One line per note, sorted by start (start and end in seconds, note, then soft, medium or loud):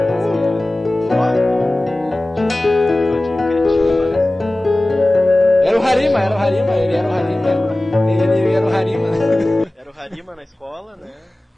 0.00 1.07 A2 medium
0.00 0.33 C#4 soft
0.00 0.58 E4 soft
0.00 0.84 A4 medium
0.08 1.09 E3 soft
0.34 1.07 C#4 soft
0.59 1.07 E4 soft
0.85 1.07 A4 soft
1.09 1.60 B2 medium
1.09 1.33 F#3 soft
1.09 2.09 B3 soft
1.09 2.09 D#4 soft
1.09 2.09 F#4 soft
1.34 2.08 F#3 soft
1.60 1.86 C#3 soft
1.86 2.12 D#3 medium
2.11 4.13 E2 medium
2.37 2.50 A3 medium
2.50 3.37 B3 soft
2.64 3.64 G#4 soft
2.89 3.88 E4 medium
3.12 4.14 E3 soft
3.39 4.11 B3 soft
3.65 4.17 G#4 soft
3.89 4.11 E4 soft
4.14 5.65 F#2 medium
4.40 5.39 A3 medium
4.64 6.13 G#4 soft
4.90 6.41 C#4 medium
5.15 6.13 F#3 medium
5.41 6.17 A3 soft
5.65 5.90 E2 medium
5.90 6.15 F#2 medium
6.15 7.90 G#2 medium
6.41 7.43 C#4 medium
6.67 7.68 F#4 medium
6.93 7.91 D#4 medium
7.18 8.94 E3 medium
7.44 7.91 C#4 medium
7.69 8.45 E4 medium
7.93 9.64 A2 medium
8.19 9.19 C#4 medium
8.45 9.44 A4 medium
8.70 9.64 E4 medium
8.94 9.64 E3 medium
9.20 9.64 C#4 medium
9.45 9.64 A4 medium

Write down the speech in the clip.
Ross Uh! Geller. O Ross, então, é, tinha um bigodinho cretino bagaceiro quando era. Era o Harima, era o Harima, ele era o Harima. Ele era o Harima? Era o Harima na escola, né?